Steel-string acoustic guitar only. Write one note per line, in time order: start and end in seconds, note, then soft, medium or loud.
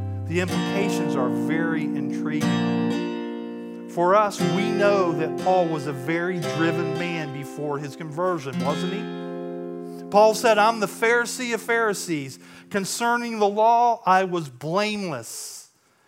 0.00 0.51 C4 soft
0.00 0.50 E4 soft
0.00 0.49 G4 soft
0.48 2.39 A#2 medium
0.48 2.40 D3 medium
0.48 2.40 F3 medium
0.48 2.41 A#3 medium
0.52 2.41 D4 medium
0.52 2.42 A#4 medium
2.41 2.90 A#2 medium
2.41 2.90 D3 medium
2.41 2.90 F3 medium
2.41 2.90 A#3 medium
2.41 2.91 D4 medium
2.41 2.89 A#4 medium
2.90 4.37 F3 soft
2.90 4.39 A#3 soft
2.90 4.39 D4 soft
2.90 4.38 A#4 soft
4.38 5.39 C3 medium
4.38 5.37 F3 medium
4.38 5.38 C4 medium
4.38 5.39 F4 medium
4.38 5.40 G4 medium
5.38 6.42 F3 soft
5.38 6.42 C4 medium
5.38 6.43 F4 medium
5.38 6.43 G4 medium
6.42 6.95 C3 medium
6.42 6.95 G3 medium
6.42 6.96 C4 medium
6.42 6.96 E4 medium
6.42 6.94 G4 medium
6.95 8.58 C4 soft
6.95 8.59 E4 soft
6.95 8.58 G4 soft
8.53 13.52 F3 medium
8.60 13.58 C4 medium
8.65 13.64 F4 medium
8.70 13.68 G#4 medium